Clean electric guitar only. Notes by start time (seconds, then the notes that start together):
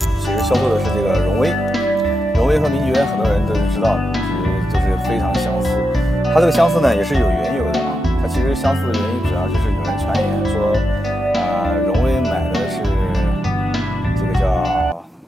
Already playing: E4
0.25 D4
0.55 F#4
0.85 E4
1.15 D4
1.45 B3
1.74 E4
2.05 D4
2.35 E4
2.64 D4
2.94 F#4
3.25 E4
3.55 D4
3.85 B3
4.15 E4
4.45 D4
4.75 F#4
5.05 D4
5.35 F#4
5.65 E4
5.95 D4
6.25 B3
6.55 E4
6.85 D4
7.15 F#4
7.45 D4
7.75 F#4
8.04 E4
8.35 D4
8.65 C4
8.94 E4
9.25 D4
9.55 E4
9.85 D4
10.15 F#4
10.45 E4
10.74 D4
11.04 B3
11.34 E4
11.64 D4
11.94 E4
12.25 D4
12.54 F#4
12.85 E4
13.15 D4
13.44 B3
13.74 E4
14.05 D4
14.34 F#4
14.65 D4